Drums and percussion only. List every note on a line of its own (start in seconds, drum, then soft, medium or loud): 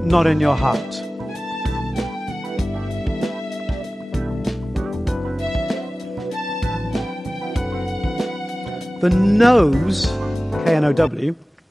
0.10 kick loud
0.10 crash medium
0.10 muted conga soft
0.28 muted conga soft
0.42 closed hi-hat medium
0.58 kick medium
0.58 high conga medium
0.72 snare loud
0.72 closed hi-hat medium
0.72 muted conga soft
1.03 closed hi-hat medium
1.20 low conga medium
1.35 closed hi-hat medium
1.35 muted conga soft
1.52 muted conga soft
1.65 kick medium
1.65 closed hi-hat medium
1.65 high conga medium
1.83 high conga soft
1.96 snare loud
1.96 closed hi-hat medium
1.96 muted conga soft
2.13 muted conga soft
2.28 closed hi-hat medium
2.28 high conga medium
2.28 low conga medium
2.45 closed hi-hat medium
2.59 kick medium
2.59 closed hi-hat medium
2.76 muted conga soft
2.91 closed hi-hat medium
3.07 kick medium
3.07 high conga medium
3.21 snare loud
3.21 closed hi-hat medium
3.21 muted conga soft
3.52 closed hi-hat medium
3.69 kick medium
3.69 snare soft
3.69 low conga medium
3.83 closed hi-hat medium
3.83 muted conga soft
4.00 muted conga soft
4.14 kick medium
4.14 closed hi-hat medium
4.14 high conga medium
4.32 high conga soft
4.45 snare loud
4.45 closed hi-hat medium
4.62 muted conga soft
4.76 kick medium
4.76 closed hi-hat medium
4.76 high conga medium
4.76 low conga medium
4.93 closed hi-hat soft
5.07 kick loud
5.07 closed hi-hat medium
5.39 closed hi-hat medium
5.55 kick medium
5.55 high conga medium
5.68 snare loud
5.68 closed hi-hat medium
5.68 muted conga soft
5.87 muted conga soft
6.00 closed hi-hat medium
6.17 snare soft
6.17 low conga medium
6.31 closed hi-hat medium
6.49 muted conga soft
6.62 kick medium
6.62 closed hi-hat medium
6.62 high conga medium
6.80 high conga medium
6.93 snare loud
6.93 closed hi-hat medium
7.25 closed hi-hat medium
7.25 high conga medium
7.25 low conga medium
7.56 kick loud
7.56 closed hi-hat medium
7.56 muted conga soft
7.56 low conga medium
7.88 closed hi-hat medium
8.04 kick medium
8.04 high conga medium
8.18 snare loud
8.18 closed hi-hat medium
8.18 muted conga soft
8.36 muted conga soft
8.49 closed hi-hat medium
8.66 low conga medium
8.81 closed hi-hat medium
8.81 muted conga soft
8.98 muted conga soft
9.11 kick medium
9.11 closed hi-hat medium
9.11 high conga medium
9.30 high conga soft
9.42 snare loud
9.42 closed hi-hat medium
9.59 kick medium
9.73 kick medium
9.73 open hi-hat medium
9.73 high conga medium
9.73 low conga medium
9.90 closed hi-hat soft
10.03 kick loud
10.03 crash medium
10.03 low conga medium
10.22 muted conga soft
10.35 closed hi-hat medium
10.52 closed hi-hat medium
10.52 high conga medium
10.66 snare loud
10.66 closed hi-hat medium
10.66 muted conga soft
10.84 muted conga soft
10.97 closed hi-hat medium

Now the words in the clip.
not in your heart? The knows, K-N-O-W,